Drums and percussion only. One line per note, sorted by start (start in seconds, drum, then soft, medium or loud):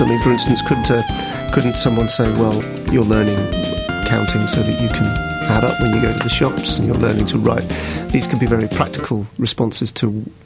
0.08 hi-hat pedal medium
0.08 ride medium
0.22 kick medium
0.22 ride medium
0.33 hi-hat pedal medium
0.47 snare loud
0.47 ride medium
0.47 high conga medium
0.58 hi-hat pedal medium
0.58 ride medium
0.72 ride medium
0.84 kick medium
0.84 hi-hat pedal medium
0.84 low conga medium
0.98 snare soft
0.98 ride medium
1.09 kick loud
1.09 hi-hat pedal medium
1.09 ride medium
1.23 snare soft
1.23 ride medium
1.34 hi-hat pedal medium
1.48 kick medium
1.48 ride medium
1.59 snare loud
1.59 hi-hat pedal medium
1.59 ride medium
1.59 low conga medium
1.74 kick medium
1.74 ride medium
1.85 hi-hat pedal medium
1.85 low conga medium
2.00 kick medium
2.00 ride medium
2.11 hi-hat pedal medium
2.11 ride medium
2.25 kick medium
2.25 snare soft
2.25 ride medium
2.37 snare soft
2.37 hi-hat pedal medium
2.50 snare loud
2.50 ride medium
2.50 high conga medium
2.62 hi-hat pedal medium
2.62 ride medium
2.77 ride medium
2.87 kick medium
2.87 hi-hat pedal loud
2.87 low conga medium
3.02 snare soft
3.02 ride medium
3.13 kick loud
3.13 hi-hat pedal medium
3.13 ride medium
3.27 snare soft
3.27 ride medium
3.39 hi-hat pedal medium
3.52 kick medium
3.52 ride medium
3.63 snare loud
3.63 hi-hat pedal medium
3.63 ride medium
3.63 low conga medium
3.77 kick medium
3.77 ride medium
3.88 hi-hat pedal medium
3.88 low conga medium
4.02 kick medium
4.02 snare soft
4.02 ride medium
4.02 high conga medium
4.13 hi-hat pedal medium
4.13 ride medium
4.27 kick medium
4.27 snare soft
4.27 ride medium
4.39 snare soft
4.39 hi-hat pedal medium
4.53 snare loud
4.53 ride medium
4.53 high conga medium
4.65 hi-hat pedal medium
4.65 ride medium
4.79 ride medium
4.90 kick medium
4.90 hi-hat pedal medium
4.90 low conga medium
5.04 snare soft
5.04 ride medium
5.16 kick loud
5.16 hi-hat pedal medium
5.16 ride medium
5.30 ride medium
5.42 snare soft
5.42 hi-hat pedal medium
5.55 kick medium
5.55 ride medium
5.67 snare loud
5.67 hi-hat pedal medium
5.67 ride medium
5.67 low conga medium
5.81 kick medium
5.81 ride medium
5.92 hi-hat pedal medium
5.92 low conga medium
6.06 kick medium
6.06 snare soft
6.06 ride medium
6.06 high conga medium
6.17 hi-hat pedal medium
6.17 ride medium
6.31 kick medium
6.31 snare soft
6.31 ride medium
6.43 snare soft
6.43 hi-hat pedal medium
6.57 snare loud
6.57 ride medium
6.57 high conga medium
6.68 kick medium
6.68 hi-hat pedal medium
6.82 mid tom medium
6.82 high conga medium
6.94 hi-hat pedal medium
6.94 mid tom medium
6.94 low conga medium
7.08 snare medium
7.08 high conga medium
7.19 kick loud
7.19 hi-hat pedal medium
7.19 ride medium
7.33 ride medium
7.33 high conga medium
7.33 low conga medium
7.44 hi-hat pedal medium
7.59 snare soft
7.59 ride medium
7.70 snare loud
7.70 hi-hat pedal medium
7.70 ride medium
7.83 ride medium
7.83 high conga medium
7.95 hi-hat pedal medium
7.95 low conga medium
8.09 kick medium
8.09 snare soft
8.09 ride medium
8.09 high conga medium
8.21 hi-hat pedal medium
8.21 ride medium
8.35 ride medium
8.47 kick medium
8.47 hi-hat pedal medium
8.60 ride medium
8.71 snare loud
8.71 hi-hat pedal medium
8.71 ride medium
8.86 ride medium
8.97 hi-hat pedal medium
8.97 low conga medium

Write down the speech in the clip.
I mean, for instance, couldn't uh, couldn't someone say, "Well, you're learning counting so that you can add up when you go to the shops, and you're learning to write"? These could be very practical responses to